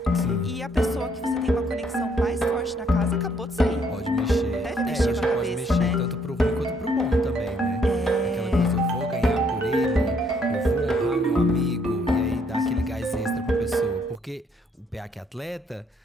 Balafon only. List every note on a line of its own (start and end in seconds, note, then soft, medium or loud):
0.00 0.29 A#4 medium
0.06 0.53 F3 medium
0.29 1.00 G4 medium
0.77 1.24 A4 medium
1.01 1.71 E5 medium
1.24 1.47 C4 medium
1.48 2.16 A#4 medium
1.71 2.41 D5 medium
1.94 2.41 A#3 medium
2.18 2.40 A#4 medium
2.41 2.88 A#4 medium
2.41 3.12 C5 medium
2.89 3.35 F3 medium
3.12 3.83 G4 medium
3.58 4.06 A4 medium
3.82 4.53 E5 medium
4.06 4.30 C4 medium
4.29 4.99 A#4 medium
4.53 5.24 D5 medium
4.77 5.24 A#3 medium
5.01 5.23 A#4 medium
5.24 5.71 A#4 medium
5.24 5.94 C5 medium
5.70 6.18 F3 medium
5.94 6.65 G4 medium
6.41 6.88 A4 medium
6.65 7.36 E5 medium
6.87 7.11 C4 medium
7.12 7.82 A#4 medium
7.35 8.06 D5 medium
7.59 8.06 A#3 medium
7.83 8.06 A#4 medium
8.07 8.54 A#4 medium
8.07 8.77 C5 medium
8.53 9.01 F3 medium
8.78 8.99 G5 medium
8.89 9.11 A5 medium
9.01 9.23 D5 medium
9.13 9.34 E5 medium
9.25 9.60 A4 medium
9.25 9.47 F5 medium
9.37 9.58 G5 medium
9.49 9.70 A5 medium
9.61 9.82 A4 medium
9.73 9.96 C4 medium
9.73 9.94 A#4 medium
9.84 10.06 C5 medium
9.96 10.17 D5 medium
10.07 10.28 E5 medium
10.18 10.40 F5 medium
10.29 10.52 E5 medium
10.42 10.89 A#3 medium
10.42 10.64 D5 medium
10.54 10.76 C5 medium
10.65 10.87 A#4 medium
10.77 10.99 A4 medium
10.89 11.11 G4 medium
10.89 11.36 A#4 medium
11.01 11.23 F4 medium
11.12 11.34 E4 medium
11.24 11.46 D4 medium
11.35 11.83 F3 medium
11.35 11.83 F4 medium
11.84 12.55 F4 medium
12.07 12.53 C4 medium
12.55 12.78 C4 medium
13.02 13.73 C5 medium
13.25 13.72 A#3 medium
13.49 13.72 A#4 medium
13.73 14.15 A#4 medium